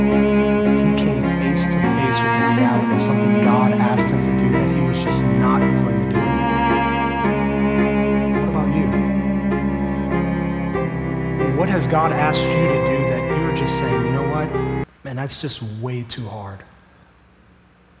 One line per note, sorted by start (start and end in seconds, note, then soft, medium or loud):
0.00 0.52 C#2 medium
0.00 1.23 G#3 loud
0.11 0.19 C#4 medium
0.11 0.20 F4 medium
0.64 1.69 C#2 medium
0.64 0.73 C#4 medium
0.64 0.74 F4 medium
1.23 1.85 F3 medium
1.23 1.31 C#4 medium
1.23 1.31 F4 medium
1.83 2.78 A#2 medium
1.83 2.59 A#3 loud
1.83 1.91 C#4 medium
1.83 1.91 F#4 medium
2.38 2.46 C#4 medium
2.38 2.47 F#4 medium
2.58 2.66 C4 medium
2.64 2.75 A#3 medium
2.74 2.83 G#3 medium
2.82 2.93 A#3 medium
2.90 3.86 A#2 medium
2.90 4.00 G#3 loud
2.90 2.98 C#4 medium
2.90 3.00 F#4 medium
3.43 3.52 C#4 medium
3.43 3.51 F#4 medium
3.97 4.95 C2 medium
3.97 4.55 G3 medium
3.97 4.06 E4 medium
3.97 4.05 A#4 medium
4.52 5.09 F3 medium
4.52 4.61 E4 medium
4.52 4.60 A#4 medium
5.06 6.03 C2 medium
5.06 6.16 G3 medium
5.06 5.14 E4 medium
5.06 5.15 A#4 medium
5.61 5.69 E4 medium
5.61 5.69 A#4 medium
6.14 7.12 C#2 medium
6.14 7.26 A#3 loud
6.14 6.22 F4 medium
6.14 6.23 G#4 medium
6.69 6.77 F4 medium
6.69 6.79 G#4 medium
7.24 8.22 C#2 medium
7.24 8.37 G#3 loud
7.24 7.32 F4 medium
7.24 7.33 G#4 medium
7.78 7.86 F4 medium
7.78 7.89 G#4 medium
8.34 9.38 C#2 medium
8.34 10.12 G3 medium
8.34 8.42 F4 medium
8.34 8.44 G#4 medium
8.91 8.99 F4 medium
8.91 9.00 G#4 soft
9.51 10.61 C#2 medium
9.51 9.59 F4 medium
9.51 9.59 G#4 medium
10.11 10.78 F3 medium
10.11 10.19 F4 soft
10.11 10.21 G#4 medium
10.74 11.90 C2 medium
10.74 14.84 E3 medium
10.74 10.82 G4 medium
10.74 10.84 C5 medium
11.39 11.47 G4 medium
11.39 11.48 C5 medium
12.03 13.15 C2 medium
12.03 12.11 G4 soft
12.03 13.31 C5 medium
12.68 12.76 G4 soft
13.29 14.39 C2 medium
13.29 13.37 G4 medium
13.29 14.52 A#4 medium
13.91 13.99 G4 medium
14.53 14.84 C2 medium
14.53 14.61 G4 soft
14.53 14.84 G#4 medium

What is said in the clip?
He came face to face with the reality, something God asked him to do that he was just not willing to do it. What about you? What has God asked you to do that you're just saying, you know what? Man, that's just way too hard.